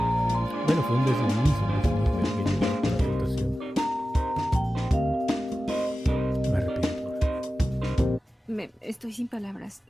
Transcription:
Already playing: fingered electric bass A#1, analog synth pad G#3 A#3 D4, tine electric piano A#3 G#4 C5 D5, string section F4 D5 G#5, vibraphone A#5
0.29 muted clean electric guitar stroke, closed hi-hat, muted conga
0.35 vibraphone C6
0.54 clean electric guitar D4 G#4 D5
0.68 snare, closed hi-hat, high conga
0.92 muted clean electric guitar stroke
1.07 clean electric guitar D4 G#4 C5, closed hi-hat
1.29 muted clean electric guitar stroke, snare, closed hi-hat
1.45 fingered electric bass G#1, muted clean electric guitar stroke, kick, closed hi-hat, muted conga, low conga
1.69 clean electric guitar D4 G#4 C5
1.84 fingered electric bass G#1, tine electric piano A#3 G#4 C5 F5, muted clean electric guitar stroke, kick, closed hi-hat, muted conga, low conga
2.06 muted clean electric guitar stroke, kick
2.22 muted clean electric guitar stroke, muted fingered electric bass stroke, snare, high conga
2.45 fingered electric bass G1, muted clean electric guitar stroke, snare
2.61 tine electric piano A#3 G#4 C5 F5, clean electric guitar D4 G#4 C5, snare, high conga
2.83 fingered electric bass A#1, muted clean electric guitar stroke, snare
2.99 fingered electric bass C2, tine electric piano C4 G4 A#4 D#5, clean electric guitar D#4 A#4 C5, kick, closed hi-hat, muted conga
3.38 muted clean electric guitar stroke, closed hi-hat, muted conga
3.60 clean electric guitar D#4 A#4 D5
3.76 vibraphone A#5, snare, closed hi-hat, high conga
3.99 muted clean electric guitar stroke
4.14 clean electric guitar D#4 A#4 C5, kick, closed hi-hat
4.36 muted clean electric guitar stroke, snare, low conga
4.52 fingered electric bass A#1, vibraphone G5, muted clean electric guitar stroke, kick, closed hi-hat, muted conga
4.75 clean electric guitar D#4 A#4 C5, snare
4.91 fingered electric bass D2, tine electric piano C4 G4 A#4 D#5, vibraphone F5, kick, closed hi-hat, muted conga
5.13 muted clean electric guitar stroke
5.28 muted clean electric guitar stroke, snare, closed hi-hat, high conga
5.52 muted clean electric guitar stroke, closed hi-hat, high conga
5.68 clean electric guitar D#4 A#4 C5, vibraphone D#5, open hi-hat, high conga
5.91 muted clean electric guitar stroke
6.05 fingered electric bass C2, tine electric piano C4 G4 A#4 D#5, clean electric guitar D#4 A#4 C5, vibraphone D#5, kick, closed hi-hat, muted conga
6.44 muted clean electric guitar stroke, closed hi-hat
6.68 clean electric guitar D#4 A#4 D5
6.83 snare, closed hi-hat, high conga
7.06 muted clean electric guitar stroke
7.21 clean electric guitar D#4 A#4 C5, kick, closed hi-hat
7.43 muted clean electric guitar stroke, closed hi-hat
7.60 fingered electric bass C2, muted clean electric guitar stroke, kick, closed hi-hat, muted conga, low conga
7.82 clean electric guitar D#4 A#4 C5, snare
7.98 fingered electric bass A#1, tine electric piano C4 G4 A#4 C5, muted clean electric guitar stroke, kick, closed hi-hat, muted conga, low conga

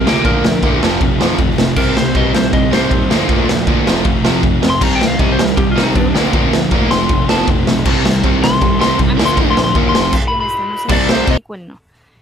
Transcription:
0.05 picked electric bass D2, distorted electric guitar A#2 D3 F3 A#3 D4 F4, lead electric guitar G4, snare
0.25 picked electric bass D2, distorted electric guitar A#2 F3 A#3, lead electric guitar A#4, kick, ride
0.44 distorted electric guitar A#2 F3, snare
0.63 picked electric bass D2, distorted electric guitar A#2 F3 A#3, kick, ride
0.82 picked electric bass F1, distorted electric guitar F2 C3 F3 A3 C4 F4, snare
1.01 picked electric bass F1, distorted electric guitar F2 C3, kick, ride
1.20 picked electric bass F1, distorted electric guitar F2 C3 F3, snare
1.38 picked electric bass F1, distorted electric guitar F2 C3, kick, ride
1.57 picked electric bass F1, distorted electric guitar F2 C3, snare
1.76 picked electric bass C2, distorted electric guitar C3 D#3 G3 C4 G4, lead electric guitar A#4, kick, crash
1.97 distorted electric guitar C3 G3, lead electric guitar C5, snare
2.15 picked electric bass C2, distorted electric guitar C3 G3 C4, lead electric guitar D#5, kick, ride
2.33 picked electric bass C2, distorted electric guitar C3 G3, lead electric guitar C5, snare
2.53 picked electric bass C2, distorted electric guitar C3 G3, lead electric guitar D#5, kick, ride
2.71 picked electric bass C2, distorted electric guitar C3 D#3 G3 C4 G4, lead electric guitar C5, snare
2.91 picked electric bass D#2, distorted electric guitar C3 D#3 G3 C4 G4, kick, ride
3.09 picked electric bass D2, distorted electric guitar A#2 D3 F3 A#3 D4 F4, snare
3.29 picked electric bass D2, distorted electric guitar A#2 F3 A#3, kick, ride
3.49 distorted electric guitar A#2 F3, snare
3.67 picked electric bass D2, distorted electric guitar A#2 F3 A#3, kick, ride
3.86 picked electric bass F1, distorted electric guitar F2 C3 F3 A3 C4 F4, snare
4.05 picked electric bass F1, distorted electric guitar F2 C3, kick, ride
4.24 picked electric bass F1, distorted electric guitar F2 C3 F3, snare
4.43 picked electric bass F1, distorted electric guitar F2 C3, kick, ride
4.63 picked electric bass F1, distorted electric guitar F2 C3, snare
4.70 lead electric guitar C6
4.81 picked electric bass C2, distorted electric guitar C3 D#3 G3 C4 G4, lead electric guitar A#5, kick, crash
4.95 lead electric guitar G5
5.01 distorted electric guitar C3 G3, snare
5.07 lead electric guitar F5
5.19 picked electric bass C2, distorted electric guitar C3 G3 C4, lead electric guitar D#5, kick, ride
5.32 lead electric guitar C5
5.38 picked electric bass C2, distorted electric guitar C3 G3, snare
5.45 lead electric guitar A#4
5.57 picked electric bass C2, distorted electric guitar C3 G3, lead electric guitar G4, kick, ride
5.71 lead electric guitar F4
5.75 picked electric bass C2, distorted electric guitar C3 D#3 G3 C4 G4, snare
5.83 lead electric guitar D#4
5.94 picked electric bass D#2, distorted electric guitar C3 D#3 G3 C4 G4, lead electric guitar D4, kick, ride
6.14 picked electric bass D2, distorted electric guitar A#2 D3 F3 A#3 D4 F4, snare
6.33 picked electric bass D2, distorted electric guitar A#2 F3 A#3, kick, ride
6.53 distorted electric guitar A#2 F3, snare
6.71 picked electric bass D2, distorted electric guitar A#2 F3 A#3, kick, ride
6.91 picked electric bass F1, distorted electric guitar F2 C3 F3 A3 C4 F4, lead electric guitar C6, snare
7.09 picked electric bass F1, distorted electric guitar F2 C3, kick, ride
7.29 picked electric bass F1, distorted electric guitar F2 C3 F3, lead electric guitar A5, snare
7.47 picked electric bass F1, distorted electric guitar F2 C3, kick, ride
7.67 picked electric bass B1, distorted electric guitar F2 C3, snare
7.85 picked electric bass C2, distorted electric guitar C3 D#3 G3 C4 G4, kick, crash
8.04 distorted electric guitar C3 G3, snare
8.23 picked electric bass C2, distorted electric guitar C3 G3 C4, kick, ride
8.44 picked electric bass C2, distorted electric guitar C3 G3, lead electric guitar C6, snare
8.62 picked electric bass C2, distorted electric guitar C3 G3, kick, ride
8.80 picked electric bass C2, distorted electric guitar C3 D#3 G3 C4 G4, lead electric guitar C6, snare
8.98 picked electric bass C2, distorted electric guitar C3 D#3 G3 C4 G4, kick, ride
9.17 picked electric bass D2, distorted electric guitar A#2 D3 F3 A#3 D4 F4, snare
9.25 lead electric guitar C6
9.37 picked electric bass D2, distorted electric guitar A#2 F3 A#3, kick, ride
9.50 lead electric guitar C6
9.57 distorted electric guitar A#2 F3, snare
9.64 lead electric guitar C6
9.75 picked electric bass D#2, distorted electric guitar A#2 F3 A#3, kick, ride
9.89 lead electric guitar C6
9.95 picked electric bass F1, distorted electric guitar F2 C3 F3, snare
10.02 lead electric guitar C6
10.13 kick, crash
10.28 lead electric guitar B5
10.40 lead electric guitar B5
10.88 picked electric bass C2, distorted electric guitar C3 G3, lead electric guitar D5, kick, crash
10.92 distorted electric guitar C4
11.09 picked electric bass C2, lead electric guitar C5, snare
11.27 picked electric bass C3, lead electric guitar D#5, kick, crash

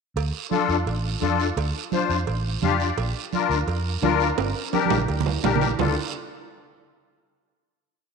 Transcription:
0.16 fingered electric bass D2, cowbell, high conga, long guiro
0.51 accordion D4 F4 A4, high conga, short guiro
0.69 fingered electric bass F2, short guiro
0.86 fingered electric bass A1, cowbell, high conga, long guiro
1.22 fingered electric bass F2, accordion D4 F4 A4, high conga, short guiro
1.40 short guiro
1.57 fingered electric bass D2, cowbell, high conga, long guiro
1.92 accordion D4 F4 C5, high conga, short guiro
2.10 fingered electric bass F2, short guiro
2.27 fingered electric bass A1, cowbell, high conga, long guiro
2.62 fingered electric bass F2, accordion D4 F4 G4 F5, high conga, low conga, short guiro
2.80 accordion D5, short guiro
2.97 fingered electric bass A#1, cowbell, high conga, long guiro
3.33 accordion D4 F4 A#4, high conga, short guiro
3.49 fingered electric bass D2, short guiro
3.67 fingered electric bass F2, cowbell, high conga, long guiro
4.02 fingered electric bass D2, accordion D4 F4 A#4, high conga, low timbale, short guiro
4.20 short guiro
4.38 fingered electric bass G1, cowbell, high conga, high timbale, long guiro
4.73 accordion D4 G4 A#4, high conga, high timbale, short guiro
4.86 high conga
4.90 fingered electric bass A#1, low timbale, short guiro
4.97 low conga
5.08 fingered electric bass D2, cowbell, long guiro
5.21 low conga
5.26 low timbale
5.43 fingered electric bass A#1, accordion D4 G4 A#4, low conga, low timbale, short guiro
5.56 low conga
5.61 low timbale, short guiro
5.67 low conga
5.79 fingered electric bass D2, accordion D4 F4 A4, low conga, low timbale, long guiro

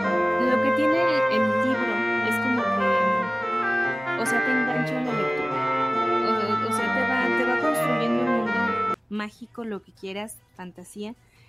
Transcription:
0.00 harpsichord A3 D#4 F4, oboe C5
0.04 harpsichord F2, cello F2
0.48 cello A2, harpsichord A2
0.90 harpsichord C3, cello C3
1.32 harpsichord A2, cello A2
1.70 harpsichord A#3 D4 F4
1.74 harpsichord A#2, cello A#2, oboe A#4
2.17 harpsichord A2, cello A2
2.55 harpsichord A#3 D4 G4, oboe D5
2.59 harpsichord G2, cello G2
2.80 oboe C5
3.00 harpsichord A2, cello A2
3.22 oboe A#4
3.42 harpsichord A#2, cello A#2, oboe A4
3.63 oboe G4
3.84 harpsichord C3, cello C3
4.06 oboe F4
4.25 harpsichord D3, cello D3, oboe G4
4.68 harpsichord D#3, cello D#3
5.05 harpsichord C4 D4 F#4
5.09 cello D3, harpsichord D3, oboe A4
5.51 harpsichord C3, cello C3
5.93 harpsichord A#2, cello A#2
6.36 harpsichord A2, cello A2
6.75 harpsichord A#3 D4 G4, oboe A#4
6.79 harpsichord G2, cello G2
7.21 harpsichord A#2, cello A#2
7.59 harpsichord A#3 D#4 G4
7.63 harpsichord D#3, cello D#3, oboe D#5
7.83 oboe D5
8.05 harpsichord A#2, cello A#2
8.26 oboe C5
8.46 harpsichord G2, cello G2, oboe A#4
8.68 oboe A4
8.90 cello A#2, harpsichord A#2

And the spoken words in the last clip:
lo que tiene el, el libro es como que, mm, o sea, te engancha en la lectura. O, o sea, te va, te va construyendo un mundo mágico, lo que quieras, fantasía